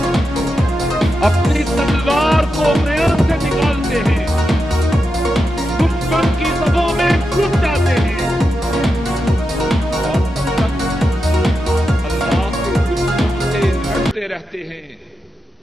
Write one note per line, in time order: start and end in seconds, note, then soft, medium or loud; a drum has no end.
0.00 0.21 F1 medium
0.00 0.57 C#3 medium
0.00 2.27 F3 medium
0.00 1.42 G#3 medium
0.00 1.42 D#4 medium
0.00 2.27 F4 medium
0.00 0.13 F4 medium
0.00 0.13 C#5 loud
0.00 0.13 C#6 medium
0.00 snare soft
0.00 closed hi-hat medium
0.00 tambourine soft
0.14 0.24 C#4 medium
0.14 0.24 C#5 medium
0.14 kick loud
0.14 snare loud
0.14 closed hi-hat loud
0.14 tambourine soft
0.25 0.35 C#4 medium
0.25 0.35 C#5 medium
0.25 closed hi-hat medium
0.36 0.53 F1 medium
0.36 0.46 C#4 medium
0.36 0.46 A#4 medium
0.36 0.46 A#5 medium
0.36 open hi-hat loud
0.36 tambourine medium
0.47 0.56 C#4 medium
0.47 0.57 C#5 medium
0.47 closed hi-hat medium
0.47 tambourine soft
0.57 1.44 C3 medium
0.57 0.67 G#4 medium
0.57 0.67 C5 loud
0.57 0.67 C6 medium
0.57 kick loud
0.57 snare soft
0.57 closed hi-hat loud
0.57 tambourine soft
0.68 0.78 F4 medium
0.68 0.78 F5 medium
0.68 closed hi-hat medium
0.79 0.97 F1 loud
0.79 0.89 F4 medium
0.79 0.89 F5 medium
0.79 open hi-hat loud
0.79 tambourine medium
0.90 1.00 C5 medium
0.90 1.00 D#5 medium
0.90 1.00 D#6 loud
0.90 closed hi-hat medium
0.90 tambourine soft
1.01 1.11 F4 medium
1.01 1.11 F5 medium
1.01 kick loud
1.01 snare loud
1.01 open hi-hat medium
1.01 tambourine soft
1.12 1.22 F4 medium
1.12 1.22 F5 medium
1.12 closed hi-hat medium
1.23 1.40 F2 loud
1.23 1.33 G#4 medium
1.23 1.33 F5 loud
1.23 1.33 F6 medium
1.23 open hi-hat loud
1.23 tambourine medium
1.34 1.44 F4 medium
1.34 1.44 F5 medium
1.34 closed hi-hat medium
1.34 tambourine soft
1.45 2.31 A#2 medium
1.45 2.31 C#3 medium
1.45 2.31 C#4 medium
1.45 1.54 C#4 medium
1.45 1.54 A#4 loud
1.45 1.54 A#5 loud
1.45 kick loud
1.45 closed hi-hat loud
1.45 crash medium
1.45 tambourine soft
1.56 1.65 A#3 medium
1.56 1.65 A#4 medium
1.56 closed hi-hat medium
1.66 1.75 A#1 loud
1.66 1.76 A#3 medium
1.66 1.76 A#4 medium
1.66 open hi-hat loud
1.66 tambourine medium
1.77 1.94 A#1 medium
1.77 1.87 C#4 medium
1.77 1.87 A#4 loud
1.77 1.87 A#5 medium
1.77 snare soft
1.77 closed hi-hat medium
1.77 tambourine soft
1.88 1.98 A#3 medium
1.88 1.97 A#4 medium
1.88 kick loud
1.88 snare loud
1.88 closed hi-hat loud
1.88 tambourine soft
1.99 2.09 A#3 medium
1.99 2.09 A#4 medium
1.99 closed hi-hat medium
2.10 2.27 A#1 medium
2.10 2.20 A#3 medium
2.10 2.20 F#4 loud
2.10 2.20 F#5 medium
2.10 open hi-hat loud
2.10 tambourine medium
2.21 2.30 A#3 medium
2.21 2.31 A#4 medium
2.21 closed hi-hat medium
2.21 tambourine soft
2.31 3.18 C3 medium
2.31 3.18 D#3 medium
2.31 3.18 G#3 medium
2.31 3.18 A#3 medium
2.31 3.18 D#4 medium
2.31 2.41 F#4 medium
2.31 2.41 A#4 medium
2.31 2.41 A#5 loud
2.31 kick loud
2.31 closed hi-hat medium
2.31 tambourine soft
2.43 2.52 D#4 medium
2.43 2.52 D#5 medium
2.43 closed hi-hat medium
2.53 2.70 G#1 loud
2.53 2.63 D#4 medium
2.53 2.63 D#5 medium
2.53 open hi-hat loud
2.53 tambourine medium
2.64 2.74 F#4 medium
2.64 2.74 A#4 medium
2.64 2.74 A#5 loud
2.64 closed hi-hat medium
2.64 tambourine soft
2.75 2.85 D#4 medium
2.75 2.84 D#5 medium
2.75 kick loud
2.75 snare loud
2.75 closed hi-hat medium
2.75 tambourine soft
2.86 2.96 D#4 medium
2.86 2.96 D#5 medium
2.86 closed hi-hat medium
2.97 3.14 G#1 medium
2.97 3.07 F#4 medium
2.97 3.07 A#4 loud
2.97 3.07 A#5 medium
2.97 open hi-hat loud
2.97 tambourine medium
3.08 3.17 D#4 medium
3.08 3.17 D#5 medium
3.08 closed hi-hat medium
3.08 tambourine soft
3.18 4.05 A#2 medium
3.18 4.05 C#3 medium
3.18 4.91 F#3 medium
3.18 4.05 C#4 medium
3.18 3.28 F#4 medium
3.18 4.91 F#4 medium
3.18 3.28 A#4 loud
3.18 3.28 A#5 loud
3.18 kick loud
3.18 closed hi-hat medium
3.18 tambourine soft
3.29 3.39 C#4 medium
3.29 3.39 C#5 medium
3.29 closed hi-hat medium
3.40 3.49 F#1 loud
3.40 3.50 C#4 medium
3.40 3.50 C#5 medium
3.40 open hi-hat loud
3.40 tambourine medium
3.51 3.68 F#1 medium
3.51 3.61 F#4 medium
3.51 3.61 A#4 loud
3.51 3.61 A#5 medium
3.51 closed hi-hat medium
3.51 tambourine soft
3.62 3.72 C#4 medium
3.62 3.71 C#5 medium
3.62 kick loud
3.62 snare loud
3.62 closed hi-hat medium
3.62 tambourine soft
3.72 3.83 C#4 medium
3.72 3.82 C#5 medium
3.72 closed hi-hat medium
3.83 4.01 F#1 medium
3.83 3.93 A#3 medium
3.83 3.93 F#4 medium
3.83 3.93 F#5 medium
3.83 open hi-hat loud
3.83 tambourine medium
3.94 4.04 C#4 medium
3.94 4.04 C#5 medium
3.94 closed hi-hat medium
3.94 tambourine soft
4.05 5.78 A#2 medium
4.05 4.92 D#3 medium
4.05 4.92 D#4 medium
4.05 4.15 F#4 medium
4.05 4.15 A#4 medium
4.05 4.15 A#5 medium
4.05 kick loud
4.05 snare soft
4.05 closed hi-hat medium
4.05 tambourine soft
4.16 4.26 D#4 medium
4.16 4.25 D#5 medium
4.16 closed hi-hat medium
4.27 4.44 D#2 loud
4.27 4.37 D#4 medium
4.27 4.37 D#5 medium
4.27 open hi-hat loud
4.27 tambourine medium
4.38 4.48 F#4 medium
4.38 4.48 A#4 loud
4.38 4.48 A#5 loud
4.38 closed hi-hat medium
4.38 tambourine soft
4.49 4.59 D#4 medium
4.49 4.58 D#5 medium
4.49 kick loud
4.49 snare loud
4.49 closed hi-hat medium
4.49 tambourine soft
4.59 4.69 D#4 medium
4.59 4.69 D#5 medium
4.59 closed hi-hat medium
4.70 4.88 D#2 loud
4.70 4.80 F#4 medium
4.70 4.80 A#4 medium
4.70 4.80 A#5 medium
4.70 open hi-hat loud
4.70 tambourine medium
4.81 4.91 D#4 medium
4.81 4.91 D#5 medium
4.81 closed hi-hat medium
4.81 tambourine soft
4.92 5.78 C#3 medium
4.92 9.23 F3 medium
4.92 5.79 C#4 medium
4.92 9.23 F4 medium
4.92 5.02 A#4 medium
4.92 5.02 C#5 loud
4.92 5.02 C#6 loud
4.92 kick loud
4.92 closed hi-hat medium
4.92 tambourine soft
5.03 5.13 F4 medium
5.03 5.12 F5 medium
5.03 closed hi-hat medium
5.14 5.23 A#1 loud
5.14 5.24 F4 medium
5.14 5.24 F5 medium
5.14 open hi-hat loud
5.14 tambourine medium
5.25 5.42 A#1 medium
5.25 5.35 A#4 medium
5.25 5.35 C#5 loud
5.25 5.35 C#6 medium
5.25 snare soft
5.25 closed hi-hat soft
5.25 tambourine soft
5.36 5.46 F4 medium
5.36 5.45 F5 medium
5.36 kick loud
5.36 snare loud
5.36 closed hi-hat medium
5.36 tambourine soft
5.46 5.56 F4 medium
5.46 5.56 F5 medium
5.46 closed hi-hat medium
5.57 5.75 A#1 medium
5.57 5.67 C#4 medium
5.57 5.67 A#4 medium
5.57 5.67 A#5 medium
5.57 open hi-hat loud
5.57 tambourine medium
5.68 5.78 F4 medium
5.68 5.78 F5 medium
5.68 closed hi-hat medium
5.68 tambourine soft
5.79 6.65 C3 medium
5.79 8.38 G#3 medium
5.79 8.38 D#4 medium
5.79 5.89 G#4 medium
5.79 5.89 C5 medium
5.79 5.89 C6 loud
5.79 kick loud
5.79 closed hi-hat medium
5.79 tambourine soft
5.90 6.00 F4 medium
5.90 5.99 F5 medium
5.90 closed hi-hat medium
6.01 6.18 F1 loud
6.01 6.11 F4 medium
6.01 6.11 F5 medium
6.01 open hi-hat loud
6.01 tambourine medium
6.12 6.22 G#4 medium
6.12 6.22 C5 loud
6.12 6.22 C6 loud
6.12 closed hi-hat soft
6.12 tambourine soft
6.23 6.33 F4 medium
6.23 6.32 F5 medium
6.23 kick loud
6.23 snare loud
6.23 closed hi-hat loud
6.23 tambourine soft
6.34 6.43 F4 medium
6.34 6.43 F5 medium
6.34 closed hi-hat medium
6.45 6.62 F1 loud
6.45 6.54 F4 medium
6.45 6.54 C#5 medium
6.45 6.54 C#6 loud
6.45 open hi-hat loud
6.45 tambourine medium
6.55 6.65 F4 medium
6.55 6.65 F5 medium
6.55 closed hi-hat medium
6.55 tambourine soft
6.66 7.52 C#3 medium
6.66 6.76 C#5 medium
6.66 6.76 F5 loud
6.66 6.76 F6 loud
6.66 kick loud
6.66 closed hi-hat medium
6.66 tambourine soft
6.77 6.87 G#4 medium
6.77 6.87 G#5 medium
6.77 closed hi-hat medium
6.88 6.97 F1 loud
6.88 6.98 G#4 medium
6.88 6.98 G#5 medium
6.88 open hi-hat loud
6.88 tambourine medium
6.99 7.16 F1 medium
6.99 7.09 C#5 medium
6.99 7.09 F5 loud
6.99 7.09 F6 medium
6.99 closed hi-hat soft
6.99 tambourine soft
7.10 7.19 G#4 medium
7.10 7.19 G#5 medium
7.10 kick loud
7.10 snare loud
7.10 closed hi-hat medium
7.10 tambourine soft
7.20 7.30 G#4 medium
7.20 7.30 G#5 medium
7.20 closed hi-hat soft
7.31 7.49 F1 medium
7.31 7.41 F4 medium
7.31 7.41 C#5 medium
7.31 7.41 C#6 medium
7.31 open hi-hat loud
7.31 tambourine medium
7.42 7.52 G#4 medium
7.42 7.52 G#5 medium
7.42 closed hi-hat soft
7.42 tambourine soft
7.53 8.39 C3 medium
7.53 7.63 G#4 medium
7.53 7.63 F5 medium
7.53 7.63 F6 medium
7.53 kick loud
7.53 snare soft
7.53 closed hi-hat medium
7.53 tambourine soft
7.64 7.74 F4 medium
7.64 7.74 F5 medium
7.64 closed hi-hat medium
7.75 7.92 F2 medium
7.75 7.85 F4 medium
7.75 7.85 F5 medium
7.75 open hi-hat loud
7.75 tambourine medium
7.86 7.96 F5 medium
7.86 7.96 G#5 medium
7.86 7.96 G#6 loud
7.86 closed hi-hat medium
7.86 tambourine soft
7.97 8.06 F4 medium
7.97 8.06 F5 medium
7.97 kick loud
7.97 snare loud
7.97 closed hi-hat medium
7.97 tambourine soft
8.08 8.17 F4 medium
8.08 8.17 F5 medium
8.08 closed hi-hat medium
8.18 8.36 F1 medium
8.18 8.28 F5 medium
8.18 8.28 A#5 medium
8.18 8.28 A#6 medium
8.18 open hi-hat loud
8.18 tambourine medium
8.29 8.39 F4 medium
8.29 8.39 F5 medium
8.29 closed hi-hat medium
8.29 tambourine soft
8.40 9.26 A#2 medium
8.40 9.26 C#3 medium
8.40 8.50 C#4 medium
8.40 9.26 C#4 medium
8.40 8.50 A#4 loud
8.40 8.50 A#5 loud
8.40 kick loud
8.40 closed hi-hat medium
8.40 tambourine soft
8.51 8.61 A#3 medium
8.51 8.61 A#4 medium
8.51 closed hi-hat soft
8.62 8.71 A#1 loud
8.62 8.72 A#3 medium
8.62 8.72 A#4 medium
8.62 open hi-hat loud
8.62 tambourine medium
8.73 8.90 A#1 medium
8.73 8.83 C#4 medium
8.73 8.83 A#4 loud
8.73 8.83 A#5 medium
8.73 snare soft
8.73 closed hi-hat soft
8.73 tambourine soft
8.84 8.93 A#3 medium
8.84 8.93 A#4 medium
8.84 kick loud
8.84 snare loud
8.84 closed hi-hat medium
8.84 tambourine soft
8.95 9.04 A#3 medium
8.95 9.04 A#4 medium
8.95 closed hi-hat soft
9.06 9.23 A#1 medium
9.06 9.15 A#3 medium
9.06 9.15 F#4 medium
9.06 9.15 F#5 medium
9.06 open hi-hat loud
9.06 tambourine medium
9.16 9.26 A#3 medium
9.16 9.26 A#4 medium
9.16 closed hi-hat medium
9.16 tambourine soft
9.27 10.13 C3 medium
9.27 10.13 D#3 medium
9.27 10.13 G#3 medium
9.27 10.13 A#3 medium
9.27 10.13 D#4 medium
9.27 9.37 F#4 medium
9.27 9.37 A#4 medium
9.27 9.37 A#5 loud
9.27 kick loud
9.27 closed hi-hat medium
9.27 tambourine soft
9.38 9.48 D#4 medium
9.38 9.48 D#5 medium
9.38 closed hi-hat medium
9.49 9.66 G#1 loud
9.49 9.59 D#4 medium
9.49 9.59 D#5 medium
9.49 open hi-hat loud
9.49 tambourine medium
9.60 9.70 F#4 medium
9.60 9.70 A#4 loud
9.60 9.70 A#5 loud
9.60 closed hi-hat medium
9.60 tambourine soft
9.71 9.80 D#4 medium
9.71 9.80 D#5 medium
9.71 kick loud
9.71 snare loud
9.71 closed hi-hat medium
9.71 tambourine soft
9.81 9.91 D#4 medium
9.81 9.91 D#5 medium
9.81 closed hi-hat medium
9.92 10.10 G#1 medium
9.92 10.02 F#4 medium
9.92 10.02 A#4 medium
9.92 10.02 A#5 loud
9.92 open hi-hat loud
9.92 tambourine medium
10.03 10.13 D#4 medium
10.03 10.13 D#5 medium
10.03 closed hi-hat medium
10.03 tambourine soft
10.14 11.00 A#2 medium
10.14 11.00 C#3 medium
10.14 11.86 F#3 medium
10.14 11.00 C#4 medium
10.14 11.86 F#4 medium
10.14 10.24 F#4 medium
10.14 10.24 A#4 loud
10.14 10.24 A#5 loud
10.14 kick loud
10.14 closed hi-hat medium
10.14 tambourine soft
10.25 10.35 C#4 medium
10.25 10.34 C#5 medium
10.25 closed hi-hat medium
10.36 10.45 F#1 loud
10.36 10.46 C#4 medium
10.36 10.46 C#5 medium
10.36 open hi-hat loud
10.36 tambourine medium
10.47 10.64 F#1 medium
10.47 10.57 F#4 medium
10.47 10.57 A#4 loud
10.47 10.57 A#5 loud
10.47 closed hi-hat medium
10.47 tambourine soft
10.58 10.67 C#4 medium
10.58 10.67 C#5 medium
10.58 kick loud
10.58 snare loud
10.58 closed hi-hat medium
10.58 tambourine soft
10.69 10.78 C#4 medium
10.69 10.78 C#5 medium
10.69 closed hi-hat medium
10.79 10.97 F#1 medium
10.79 10.89 A#3 medium
10.79 10.89 F#4 medium
10.79 10.89 F#5 medium
10.79 open hi-hat loud
10.79 tambourine medium
10.90 11.00 C#4 medium
10.90 11.00 C#5 medium
10.90 closed hi-hat medium
10.90 tambourine soft
11.01 11.87 A#2 medium
11.01 11.87 D#3 medium
11.01 11.87 D#4 medium
11.01 11.11 F#4 medium
11.01 11.11 A#4 medium
11.01 11.11 A#5 medium
11.01 kick loud
11.01 snare soft
11.01 closed hi-hat loud
11.01 tambourine soft
11.12 11.22 D#4 medium
11.12 11.22 D#5 medium
11.12 closed hi-hat medium
11.23 11.40 D#2 loud
11.23 11.33 D#4 medium
11.23 11.33 D#5 medium
11.23 open hi-hat loud
11.23 tambourine medium
11.34 11.43 F#4 medium
11.34 11.43 A#4 loud
11.34 11.43 A#5 loud
11.34 closed hi-hat medium
11.34 tambourine soft
11.45 11.54 D#4 medium
11.45 11.54 D#5 medium
11.45 kick loud
11.45 snare loud
11.45 closed hi-hat medium
11.45 tambourine soft
11.55 11.65 D#4 medium
11.55 11.65 D#5 medium
11.55 closed hi-hat medium
11.66 11.84 D#2 medium
11.66 11.76 F#4 medium
11.66 11.76 A#4 medium
11.66 11.76 A#5 medium
11.66 open hi-hat loud
11.66 tambourine medium
11.77 11.87 D#4 medium
11.77 11.87 D#5 medium
11.77 closed hi-hat medium
11.77 tambourine soft
11.88 12.74 A#2 medium
11.88 12.74 C#3 medium
11.88 12.74 F3 medium
11.88 12.74 C#4 medium
11.88 12.74 F4 medium
11.88 11.98 C#5 medium
11.88 11.98 F5 loud
11.88 11.98 F6 loud
11.88 kick loud
11.88 closed hi-hat loud
11.88 tambourine soft
11.99 12.09 A#4 medium
11.99 12.08 A#5 medium
11.99 closed hi-hat medium
12.10 12.18 A#1 loud
12.10 12.20 A#4 medium
12.10 12.20 A#5 medium
12.10 open hi-hat loud
12.10 tambourine medium
12.21 12.38 A#1 medium
12.21 12.30 C#5 medium
12.21 12.30 F5 loud
12.21 12.30 F6 loud
12.21 snare soft
12.21 closed hi-hat medium
12.21 tambourine soft
12.31 12.41 A#4 medium
12.31 12.41 A#5 medium
12.31 kick loud
12.31 snare loud
12.31 closed hi-hat loud
12.31 tambourine soft
12.42 12.52 A#4 medium
12.42 12.52 A#5 medium
12.42 closed hi-hat medium
12.53 12.70 A#1 medium
12.53 12.63 A#4 medium
12.53 12.63 C#5 medium
12.53 12.63 C#6 medium
12.53 open hi-hat loud
12.53 tambourine medium
12.64 12.74 A#4 medium
12.64 12.74 A#5 medium
12.64 closed hi-hat medium
12.64 tambourine soft
12.75 13.61 C3 medium
12.75 14.11 F3 medium
12.75 13.61 G#3 medium
12.75 13.61 D#4 medium
12.75 13.61 F4 medium
12.75 12.85 G#4 medium
12.75 12.85 F5 medium
12.75 12.85 F6 loud
12.75 kick loud
12.75 closed hi-hat loud
12.75 tambourine soft
12.86 12.96 F4 medium
12.86 12.95 F5 medium
12.86 closed hi-hat medium
12.97 13.14 F1 loud
12.97 13.07 F4 medium
12.97 13.07 F5 medium
12.97 open hi-hat loud
12.97 tambourine medium
13.08 13.17 G#4 medium
13.08 13.17 F5 medium
13.08 13.17 F6 medium
13.08 closed hi-hat medium
13.08 tambourine soft
13.18 13.28 F4 medium
13.18 13.28 F5 medium
13.18 kick loud
13.18 snare loud
13.18 closed hi-hat medium
13.18 tambourine soft
13.29 13.39 F4 medium
13.29 13.39 F5 medium
13.29 closed hi-hat medium
13.40 13.57 F1 loud
13.40 13.50 G#4 medium
13.40 13.50 F5 medium
13.40 13.50 F6 loud
13.40 open hi-hat loud
13.40 tambourine medium
13.51 13.61 F4 medium
13.51 13.61 F5 medium
13.51 closed hi-hat medium
13.51 tambourine soft
13.62 14.11 C#3 medium
13.62 14.11 G#3 medium
13.62 14.11 D#4 medium
13.62 14.11 F4 medium
13.62 13.72 F4 medium
13.62 13.72 C#5 loud
13.62 13.72 C#6 loud
13.62 kick loud
13.62 closed hi-hat loud
13.62 tambourine soft
13.73 13.83 C#4 medium
13.73 13.82 C#5 medium
13.73 closed hi-hat medium
13.84 13.92 F1 loud
13.84 13.93 C#4 medium
13.84 13.93 C#5 medium
13.84 open hi-hat loud
13.84 tambourine medium
13.95 14.11 F1 medium
13.95 14.04 F4 medium
13.95 14.04 C#5 loud
13.95 14.04 C#6 medium
13.95 snare soft
13.95 closed hi-hat medium
13.95 tambourine soft
14.06 14.11 C#4 medium
14.06 14.11 C#5 medium
14.06 kick loud
14.06 snare loud
14.06 closed hi-hat loud
14.06 tambourine soft